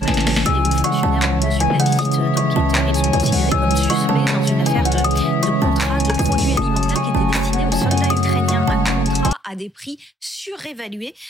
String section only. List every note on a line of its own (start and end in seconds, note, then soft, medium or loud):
0.00 0.42 A3 medium
0.00 0.43 C#4 medium
0.00 0.43 E4 medium
0.00 0.43 C#5 loud
0.46 6.53 G#3 medium
0.46 9.33 C#4 medium
0.46 6.53 E4 medium
0.46 6.53 C#5 loud
6.57 9.33 A3 medium
6.57 9.33 F#4 medium
6.57 9.33 C#5 medium